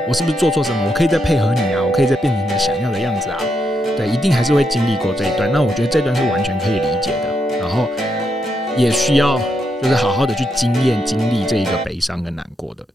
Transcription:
steel-string acoustic guitar
Already playing: E3 C4 D4 G4
0.17 E3 C4 D4 G4
0.41 C4 D4 G4
0.64 G2 D3 G3 B3 D4 G4
0.86 G3 B3 D4 G4
1.09 G3 B3 D4 G4
1.56 E2 B2 E3 G3 B3 G4
2.02 E3 G3 B3 G4
2.24 E3 G3 B3 G4
2.48 E2 B2 E3 G3 B3 G4
2.72 E3 G3 B3 G4
2.93 E3 G3 B3 G4
3.16 E3 G3 B3 G4
3.39 D3 A3 D4 F#4
3.84 D3 A3 D4 F#4
4.07 A3 D4 F#4
4.30 A2 E3 A3 C4 E4
4.53 A3 C4 E4
4.76 E3 A3 C4
4.80 E4
5.00 B3 D4 F#4
5.23 B2 F#3 B3 D4 F#4
5.69 F#3 B3 D4 F#4
5.92 B3 D4 F#4
6.15 E2 B2 E3 G3 B3 G4
6.38 E3 G3 B3 G4
6.60 E3 G3 B3 G4
6.84 E3 G3 B3 G4
7.05 D3 A3 D4 F#4
7.49 D3 A3 D4 F#4
7.73 D4 F#4
7.77 A3
7.97 A2 E3 A3 C4 E4
8.20 C4 E4
8.24 A3
8.43 E3 A3 C4 E4
8.67 B3 D4 F#4
8.90 B2 F#3 B3 D4 F#4
9.36 F#3 B3 D4
9.40 F#4
9.59 B3 D4 F#4
9.83 E2 B2 E3 G3 B3 G4
10.06 E3 G3 B3 G4
10.29 E3 G3 B3 G4
10.51 E3 G3 B3 G4
10.74 D3 A3 D4 F#4
11.19 D3 A3 D4 F#4
11.41 A3 D4 F#4
11.65 A2 E3 A3 C4 E4

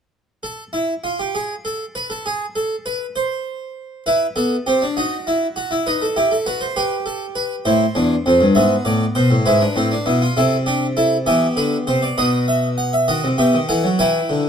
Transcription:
harpsichord
0.43 A4
0.73 E4
1.04 F4
1.19 G4
1.35 G#4
1.65 A4
1.95 B4
2.10 A4
2.26 G#4
2.55 A4
2.86 B4
3.16 C5
4.06 E4 B4
4.36 B3 A4
4.66 C4 G4
4.82 D4
4.97 D#4 F#4
5.27 E4
5.56 F#4
5.71 E4
5.86 D#4 B4
6.02 A4
6.16 E4 G4
6.31 A4
6.46 F#4 B4
6.61 C5
6.76 G4 B4
7.06 A4
7.35 B4
7.65 A2 E4 C5
7.95 E2 D4
8.26 F2 C4
8.41 G2
8.55 G#2 B3 E5
8.85 A2 D5
9.15 B2 C5
9.31 A2
9.46 G#2 E4 B4
9.61 D4
9.76 A2 C4
9.91 D4
10.06 B2 E4
10.22 F4
10.37 C3 E4 A4
10.66 D4 G4
10.97 E4 A4
11.26 E3 B3 G4 E5
11.57 D3 B4
11.87 C3 C5
12.02 D5
12.18 B2 D#4 B4 D#5
12.48 E5
12.78 F#5
12.93 E5
13.08 D#3 F#4 D#5
13.24 C3
13.38 B2 G4 E5
13.53 D#3
13.69 E3 A4 F#5
13.84 F#3
13.99 E3 E4 B4 G5
14.29 D3

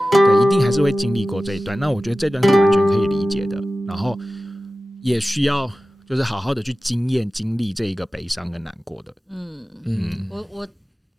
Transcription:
guzheng
Already playing: E3 B4 D5
0.12 G3 G4
2.43 G3
2.48 D4
2.53 G4

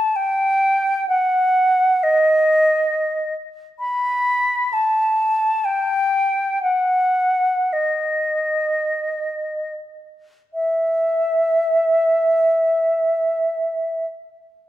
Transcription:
flute
Already playing: A5
0.16 G5
1.09 F#5
2.03 D#5
3.79 B5
4.73 A5
5.65 G5
6.63 F#5
7.73 D#5
10.54 E5

